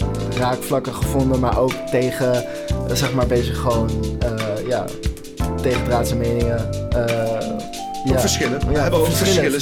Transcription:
0.00 0.44 A1 medium
0.00 1.04 G3 medium
0.00 0.02 B3 medium
0.00 0.96 B3 medium
0.00 0.02 D4 medium
0.00 0.96 D4 medium
0.00 0.02 F4 medium
0.00 0.96 F4 medium
0.00 0.03 A4 medium
0.00 0.96 A4 medium
0.00 0.65 B4 medium
0.00 kick medium
0.19 closed hi-hat soft
0.32 closed hi-hat medium
0.37 cross-stick medium
0.52 closed hi-hat soft
0.67 closed hi-hat medium
0.85 closed hi-hat soft
1.01 1.45 D2 loud
1.01 1.09 E3 medium
1.01 2.29 C4 medium
1.01 2.29 D4 medium
1.01 2.29 E4 medium
1.01 2.29 A4 medium
1.01 kick medium
1.01 closed hi-hat medium
1.01 maracas medium
1.09 2.31 F3 medium
1.19 closed hi-hat soft
1.19 maracas soft
1.34 closed hi-hat medium
1.34 maracas soft
1.52 muted picked electric bass stroke soft
1.52 kick medium
1.52 closed hi-hat soft
1.52 maracas soft
1.68 finger snap medium
1.68 cross-stick medium
1.68 closed hi-hat medium
1.68 maracas medium
1.73 2.41 E5 medium
1.87 closed hi-hat soft
1.87 maracas soft
2.02 closed hi-hat medium
2.20 closed hi-hat soft
2.20 maracas soft
2.34 closed hi-hat medium
2.34 maracas medium
2.40 2.92 D5 medium
2.55 closed hi-hat soft
2.55 maracas soft
2.68 2.99 B1 medium
2.68 3.65 F3 medium
2.68 3.66 C4 medium
2.68 3.66 D4 medium
2.68 3.66 E4 medium
2.68 kick medium
2.68 closed hi-hat medium
2.68 maracas soft
2.73 3.66 G4 medium
2.89 3.41 B4 medium
2.89 closed hi-hat soft
2.89 maracas soft
3.01 finger snap medium
3.01 closed hi-hat medium
3.01 maracas medium
3.06 cross-stick medium
3.21 3.40 C2 medium
3.21 kick medium
3.21 closed hi-hat soft
3.21 maracas soft
3.36 5.71 A4 medium
3.36 cross-stick soft
3.36 closed hi-hat medium
3.36 maracas soft
3.40 3.67 D#2 medium
3.54 closed hi-hat soft
3.54 maracas soft
3.70 4.16 D2 loud
3.70 4.98 F3 medium
3.70 4.98 C4 medium
3.70 4.98 D4 medium
3.70 4.98 E4 medium
3.70 4.99 A4 medium
3.70 closed hi-hat medium
3.70 maracas medium
3.89 closed hi-hat soft
3.89 maracas soft
4.03 closed hi-hat medium
4.03 maracas soft
4.21 muted picked electric bass stroke soft
4.21 kick medium
4.21 closed hi-hat soft
4.21 maracas soft
4.38 finger snap medium
4.38 cross-stick loud
4.38 closed hi-hat medium
4.38 maracas medium
4.56 closed hi-hat soft
4.56 maracas soft
4.71 closed hi-hat medium
4.89 closed hi-hat soft
4.89 maracas soft
5.03 kick loud
5.03 closed hi-hat medium
5.03 maracas medium
5.24 closed hi-hat soft
5.24 maracas soft
5.37 5.68 E2 medium
5.37 5.73 C4 medium
5.37 5.74 D4 medium
5.37 5.75 E4 medium
5.37 5.74 F4 medium
5.37 5.74 A4 medium
5.37 kick medium
5.37 closed hi-hat medium
5.37 maracas soft
5.58 closed hi-hat soft
5.58 maracas soft
5.70 5.81 F3 medium
5.70 6.37 C4 medium
5.70 finger snap medium
5.70 closed hi-hat medium
5.70 maracas medium
5.75 6.30 D2 medium
5.75 6.37 D4 medium
5.75 6.37 D#4 medium
5.75 6.38 A4 medium
5.75 6.38 C5 medium
5.75 cross-stick medium
5.80 6.40 F#3 medium
5.91 closed hi-hat soft
5.91 maracas soft
6.05 closed hi-hat medium
6.05 maracas soft
6.24 closed hi-hat soft
6.24 maracas soft
6.36 6.42 E5 medium
6.36 closed hi-hat medium
6.41 6.85 G1 loud
6.41 7.67 G3 medium
6.41 7.68 B3 medium
6.41 7.68 D4 medium
6.41 7.68 F4 medium
6.41 7.68 A4 medium
6.41 7.11 D5 medium
6.41 kick medium
6.41 maracas medium
6.58 closed hi-hat soft
6.58 maracas soft
6.73 closed hi-hat medium
6.73 maracas soft
6.92 muted picked electric bass stroke soft
6.92 kick medium
6.92 closed hi-hat soft
6.92 maracas soft
7.08 finger snap medium
7.08 cross-stick loud
7.08 closed hi-hat medium
7.08 maracas medium
7.12 7.80 F5 medium
7.26 closed hi-hat soft
7.26 maracas soft
7.41 closed hi-hat medium
7.59 closed hi-hat soft
7.59 maracas soft
7.73 closed hi-hat medium
7.73 maracas medium
7.78 8.31 G5 medium
7.94 closed hi-hat soft
7.94 maracas soft
8.07 9.05 G3 medium
8.07 9.05 B3 medium
8.07 9.05 D4 medium
8.07 kick medium
8.07 closed hi-hat medium
8.07 maracas soft
8.11 8.38 E1 medium
8.11 9.05 F4 medium
8.11 9.05 A4 medium
8.28 8.75 F5 medium
8.28 closed hi-hat soft
8.28 maracas soft
8.40 finger snap medium
8.40 closed hi-hat medium
8.40 maracas medium
8.46 cross-stick medium
8.60 8.75 F1 medium
8.60 kick medium
8.60 closed hi-hat soft
8.60 maracas soft
8.75 9.10 D5 medium
8.75 closed hi-hat medium
8.75 maracas soft
8.80 9.13 G#1 medium
8.94 closed hi-hat soft
8.94 maracas soft
9.10 9.41 G3 medium
9.10 9.41 B3 medium
9.10 9.41 D4 medium
9.10 9.41 F4 medium
9.10 9.41 A4 medium
9.10 9.41 E5 medium
9.10 closed hi-hat medium
9.10 maracas medium
9.14 9.41 G1 medium
9.28 closed hi-hat medium
9.28 maracas soft

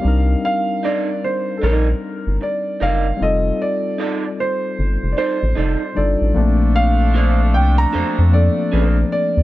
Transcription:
0.00 3.14 G3 medium
0.00 3.15 C4 medium
0.00 0.43 F5 medium
0.04 0.36 C2 loud
0.04 3.16 D4 medium
0.04 3.16 D#4 medium
0.04 3.17 A#4 medium
0.45 0.84 F5 medium
0.83 1.08 D#4 medium
0.83 1.09 A#4 medium
0.83 1.09 D5 medium
0.83 1.24 D5 medium
1.24 1.58 C5 medium
1.57 1.62 A4 medium
1.61 1.94 A#1 medium
1.61 1.72 D4 medium
1.61 1.87 A#4 medium
1.61 2.44 A#4 medium
1.61 1.88 D5 medium
1.72 1.87 D#4 medium
2.27 2.38 G1 medium
2.41 2.82 D5 medium
2.41 muted clean electric guitar stroke soft
2.80 3.12 F#1 medium
2.80 3.05 D#4 medium
2.80 3.06 A#4 medium
2.80 3.06 D5 medium
2.80 3.22 F5 medium
3.17 5.90 G3 medium
3.17 5.91 C4 medium
3.17 5.92 D#4 medium
3.21 3.52 F1 medium
3.21 5.93 F4 medium
3.21 5.94 A4 medium
3.21 3.61 D#5 medium
3.62 4.41 D5 medium
3.98 4.24 D#4 medium
3.98 4.24 A4 medium
3.98 4.24 D5 medium
4.40 5.16 C5 medium
4.79 4.98 G1 medium
5.03 5.15 F1 medium
5.12 5.17 D5 medium
5.17 5.37 D#4 medium
5.17 5.38 A4 medium
5.17 5.98 C5 medium
5.17 5.38 D5 medium
5.43 5.54 A1 medium
5.55 5.76 F1 medium
5.55 5.81 D#4 medium
5.55 5.82 A4 medium
5.55 5.82 D5 medium
5.95 6.16 G1 medium
5.95 6.35 G3 medium
5.95 6.35 D4 soft
5.95 6.35 D#4 soft
5.95 6.36 F4 medium
5.95 6.36 A4 medium
5.95 6.77 D5 medium
6.21 6.33 A1 medium
6.32 7.57 A#1 loud
6.32 8.27 F3 medium
6.32 9.07 F3 medium
6.32 9.07 A3 medium
6.32 8.28 A#3 medium
6.32 8.29 C4 medium
6.32 9.07 D4 medium
6.38 8.31 A3 medium
6.38 8.30 D4 medium
6.76 7.56 F5 medium
7.14 7.39 D4 medium
7.14 7.40 A4 medium
7.14 7.40 C5 loud
7.54 7.86 C2 loud
7.54 7.79 G5 medium
7.78 8.29 A#5 medium
7.93 8.04 F2 soft
7.93 8.18 D4 loud
7.93 8.18 A4 loud
7.93 8.19 C5 loud
8.19 8.49 F2 loud
8.31 9.43 F3 medium
8.31 9.43 A#3 soft
8.31 9.43 C4 soft
8.31 9.43 D4 soft
8.31 9.43 A4 medium
8.31 9.11 D5 medium
8.72 9.04 A#1 medium
8.72 8.83 C#4 medium
8.72 8.98 A4 medium
8.72 8.98 C5 medium
8.83 8.97 D4 medium
9.12 9.43 D5 medium
9.37 9.43 D#2 medium

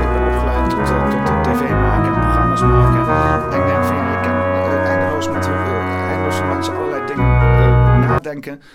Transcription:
0.00 0.65 B1 medium
0.00 0.65 B2 medium
0.00 1.43 B4 medium
0.09 0.37 F#4 medium
0.55 0.74 E4 medium
0.77 1.05 C#2 medium
0.77 1.06 C#3 medium
0.77 0.97 D#4 medium
1.01 1.29 C#4 medium
1.24 1.52 D#2 medium
1.24 1.52 D#3 medium
1.46 1.65 B3 medium
1.69 1.97 G#1 medium
1.69 1.97 G#2 medium
1.69 1.89 F#4 medium
1.69 3.26 D#5 medium
1.92 2.11 E4 medium
2.15 2.43 A#1 medium
2.15 2.43 A#2 medium
2.15 2.43 D#4 medium
2.61 2.89 B1 medium
2.61 2.89 B2 medium
2.61 2.80 F#4 medium
2.84 3.03 E4 medium
3.07 3.35 D#2 medium
3.07 3.35 D#3 medium
3.07 3.35 D#4 medium
3.53 5.09 F#2 medium
3.53 5.09 F#3 medium
3.53 3.72 C#4 medium
3.53 5.09 C#5 medium
3.75 3.94 B3 medium
3.99 4.18 A#3 medium
4.21 4.40 B3 medium
4.43 4.63 C#4 medium
4.66 4.85 D#4 medium
4.88 5.08 C#4 medium
5.11 5.31 E4 medium
5.34 6.53 F#2 medium
5.34 6.53 F#3 medium
5.34 5.62 D#4 medium
5.34 6.53 F#5 medium
5.79 6.08 C#4 medium
6.25 6.45 D#4 medium
6.48 6.68 E4 medium
6.71 6.91 F#4 medium
6.94 7.14 G#4 medium
7.18 7.97 B1 medium
7.18 7.97 B2 medium
7.18 7.38 B4 medium
7.18 7.97 F#5 medium
7.40 7.69 A#4 medium
7.86 8.06 G#4 medium
8.08 8.18 D#2 medium
8.08 8.18 D#3 medium
8.08 8.18 F#4 medium
8.08 8.18 D#5 medium

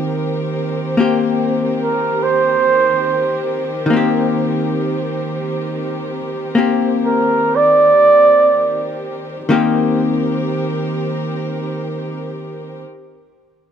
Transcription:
0.00 3.85 D#3 soft
0.00 9.45 D#3 medium
0.00 0.96 A#3 soft
0.00 0.98 C4 soft
0.00 9.45 C4 medium
0.00 0.99 G4 soft
0.00 9.45 G4 soft
0.00 9.45 A#4 medium
0.97 3.88 A#3 soft
0.97 3.88 C4 soft
0.97 3.89 G4 soft
1.83 2.24 A#4 medium
2.23 3.47 C5 medium
3.86 9.48 D#3 soft
3.90 6.54 A#3 soft
3.90 6.55 C4 soft
3.97 6.57 G4 soft
6.55 9.49 A#3 soft
6.55 9.50 C4 soft
6.55 9.50 G4 soft
7.06 7.57 A#4 medium
7.56 9.02 D5 medium
9.49 12.84 D#3 soft
9.49 12.80 D#3 medium
9.49 12.85 A#3 soft
9.49 12.80 C4 medium
9.49 12.86 C4 soft
9.49 12.79 G4 medium
9.49 12.86 G4 medium
9.49 12.79 A#4 medium

